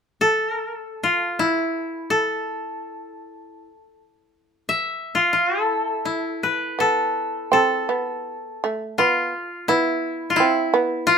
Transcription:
0.21 A4
1.04 F4
1.39 E4
2.10 A4
4.69 E5
5.15 F4
5.33 F4
5.62 E4 A4
6.05 E4
6.43 B4
6.79 B3 A4
7.52 C4 A4
7.89 B3
8.64 A3
8.98 B3 F4
9.68 B3 E4
10.30 F4
10.36 E4
10.40 C4
10.74 B3
11.07 F4

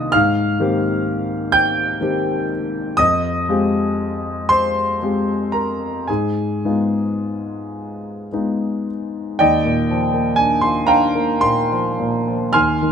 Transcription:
Already playing: D#3 A#3 D4 F4 D#5 D#6
0.12 G#2 F5 F6
0.60 D#3 A#3 C4 G4
1.52 G5 G6
2.01 D#3 A#3 C4 G4
2.97 F2 D#5 D#6
3.49 G#3 C4 F4 G4
4.49 C5 C6
5.02 G#3 C4 F4 G4
5.52 A#4 A#5
6.07 G#2 G#4 G#5
6.65 G#3 B3 D#4 F4
8.33 G#3 B3 D#4 F4
9.39 D#2 D5 D#5 G5
9.65 A#2
9.90 F3
10.13 A#3
10.36 D4 G#5
10.61 F4 C6
10.87 D4 F5 G5 A#5
11.15 A#3
11.41 A#2 C6
11.71 F3
11.99 A#2
12.28 F3
12.53 D#2 G#5 C6 F6
12.82 D#3

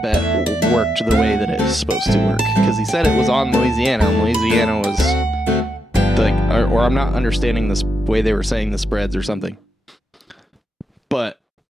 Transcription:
Already playing: F#5
0.12 E2 E3 A3 D4 E4 A4 E5
0.46 D5
0.62 E3 A3 D4 E4 A4 E5
1.09 D2 D3 A3 C4 F#4 A4 F#5
1.58 D3 A3 C4 F#4 A4
1.91 G5
2.06 A1 E3 G3 C4 E4 A4
2.39 A5
2.55 E3 G3 C4 E4 A4
2.88 G5
3.03 D2 D3 A3 C4 F#4 A4 F#5
3.52 D3 A3 C4 F#4 A4 A5
3.85 G5
3.99 E2 E3 A3 D4 E4 A4 A5
4.34 B5
4.49 E3 A3 D4 E4 A4 A5
4.84 G5
4.97 D2 D3 A3 C4 F#4 A4 F#5
5.47 D3 A3 C4 F#4 A4
5.94 G1 G2 D3 F3 B3 D4 G4 G5

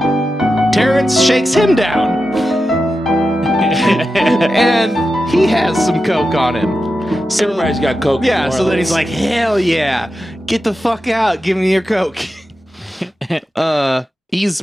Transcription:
0.01 D3 B3 G4 G5
0.40 A1 F#5
0.57 F#5
0.78 F#3 C4 F#4
1.16 F#3 C4 F#4 E5
1.54 B1 D#5
1.92 A3 C4 D#4 F#5
2.33 A3 C4 D#4
2.50 D#5
2.69 E2 E5
3.06 G3 B3 E4 G5
3.46 G3 B3 E4 G5
3.54 A5
3.59 G5
3.82 B2 B5
4.19 G3 B3 E4 A5
4.57 G3 B3 E4 G5
4.95 E2 A5
5.14 B5
5.35 F#3 A3 D#4
5.75 F#3 A3 D#4 F#5
6.16 E2 A5
6.37 B5
6.62 F#3 A3 D#4
7.11 F#3 A3 D#4
7.60 E1 B1 G5
8.64 E4 G4
8.68 B4

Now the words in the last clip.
Terrence shakes him down and he has some coke on him. So Everybody's got coke. yeah, so then he's like, "Hell yeah, get the fuck out, give me your coke." uh, he's